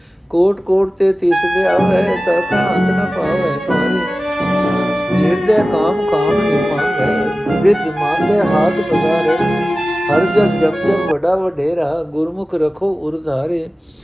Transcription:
1.31 G#5
1.64 G#5
1.68 F#5
1.77 F#1 F#2 C#3 F#3 G#3 A3 B3 F#4 G#5
2.07 B5
2.16 A5
2.26 C#4
2.50 C#2 C#3 G#3 A3 F#4 F#5
2.74 F#1 F#2 C#3 F#3 G#3 A3 F#4
3.12 D5
3.21 C#2 C#3 G#3 A3 F#4 C#5
3.59 C#5
3.68 B1 B2 D3 F#3 B3 D4 F#4 B4
4.07 C#5
4.19 D5
4.39 F#1 F#2 D3 F#3 B3 F#4
4.63 B1 B2 D3 F#3 B3 F#4
5.09 F#1 F#2 D3 F#3 B3 F#4
5.49 A4
5.56 G#1 G#2 D3 G#3 B3 G#4
6.28 D1 D2 D3 G#3 B3 G#4 D5
6.52 G#1 G#2 D3 G#3 B3 G#4
6.78 F#5
6.99 D1 D2 D3 G#3 B3 G#4
7.25 G#5
7.45 C#2 C#3 F3 G#3 C#4 F4 G#4 F5
7.74 F#5
7.97 G#5
8.18 G#1 G#2 F3 G#3 C#4 G#4 F5
8.42 C#2 C#3 F3 G#3 C#4 G#4 C#5
8.90 G#1 G#2 F3 G#3 C#4 G#4 G#5
9.28 F#5
9.38 C#2 C#3 F3 G#3 C#4 G#4 G#5
9.76 A5
10.11 G#1 G#2 F3 G#3 C#4 G#4 F5
10.35 C#2 C#3 F3 G#3 C#4 G#4
10.73 C#5
10.83 G#1 G#2 F3 G#3 C#4 G#4
11.06 C2 G#5

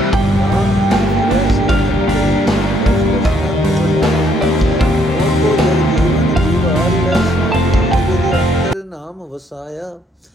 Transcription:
Already playing: E3 G3 C4 E4 G4 E5
0.12 G1 G2 G3 G4 D5 G5 A#5, kick, open hi-hat
0.52 A#1 G3, open hi-hat
0.90 G1 A#3 G5, snare, open hi-hat
1.29 G1 D4 G4, open hi-hat
1.50 kick
1.68 G1 D4 G4 F5, kick, open hi-hat
2.07 G1 D4 G4, open hi-hat
2.46 G1 G3 D4, snare, open hi-hat
2.86 G1 G3 A#3, kick, open hi-hat
3.24 D#2 D#3 D#4 D#5 C6, kick, open hi-hat
3.63 G2 D#3, open hi-hat
4.02 D#2 A#3, snare, open hi-hat
4.40 D#2 C4 G4 D5, open hi-hat
4.61 kick, snare
4.79 D#2 C4 G4 C5, kick, open hi-hat
5.18 D#2 C4 G4, open hi-hat
5.58 D#2 D#3 C4, snare, open hi-hat
5.96 D#2 D#3 A#3, kick, open hi-hat
6.35 F1 F2 F3 A4 F5, kick, open hi-hat
6.75 A1 F3, open hi-hat
7.12 F1 A3 F5, snare, open hi-hat
7.52 F1 C4 F4 A5, open hi-hat
7.74 kick
7.92 F1 C4 F4 G5, kick, open hi-hat
8.32 F1 C4 F4 F5, open hi-hat

